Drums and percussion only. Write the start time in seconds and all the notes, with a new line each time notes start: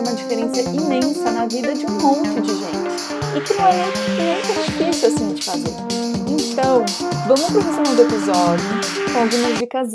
0.05 tambourine
0.17 tambourine
0.29 tambourine
0.54 tambourine
0.65 tambourine
0.78 tambourine
1.01 tambourine
1.15 tambourine
1.26 tambourine
1.50 tambourine
1.64 tambourine
1.75 tambourine
1.87 tambourine
1.99 tambourine
2.12 tambourine
2.24 tambourine
2.48 tambourine
2.61 tambourine
2.73 tambourine
2.98 tambourine
3.10 tambourine
3.22 tambourine
3.46 tambourine
3.59 tambourine
3.71 tambourine
3.84 tambourine
3.95 tambourine
4.08 tambourine
4.20 tambourine
4.44 tambourine
4.55 tambourine
4.68 kick, closed hi-hat, tambourine
4.81 closed hi-hat
4.92 open hi-hat, tambourine
5.05 closed hi-hat, tambourine
5.17 kick, closed hi-hat, tambourine
5.29 closed hi-hat
5.41 open hi-hat, tambourine
5.54 closed hi-hat, tambourine
5.66 kick, closed hi-hat, tambourine
5.78 closed hi-hat
5.90 open hi-hat, tambourine
6.03 closed hi-hat, tambourine
6.14 kick, closed hi-hat, tambourine
6.27 closed hi-hat, tambourine
6.38 open hi-hat, tambourine
6.51 closed hi-hat, tambourine
6.63 kick, closed hi-hat, tambourine
6.76 closed hi-hat
6.87 open hi-hat, tambourine
7.00 closed hi-hat, tambourine
7.11 kick, closed hi-hat, tambourine
7.24 closed hi-hat
7.36 open hi-hat, tambourine
7.49 closed hi-hat, tambourine
7.60 kick, closed hi-hat, tambourine
7.73 closed hi-hat
7.85 open hi-hat, tambourine
7.97 closed hi-hat, tambourine
8.09 kick, closed hi-hat, tambourine
8.22 closed hi-hat, tambourine
8.34 open hi-hat, tambourine
8.46 closed hi-hat, tambourine
8.58 kick, closed hi-hat, tambourine
8.71 closed hi-hat
8.82 open hi-hat, tambourine
8.95 closed hi-hat, tambourine
9.07 kick, closed hi-hat, tambourine
9.20 closed hi-hat
9.31 open hi-hat, tambourine
9.44 closed hi-hat, tambourine
9.56 kick, closed hi-hat, tambourine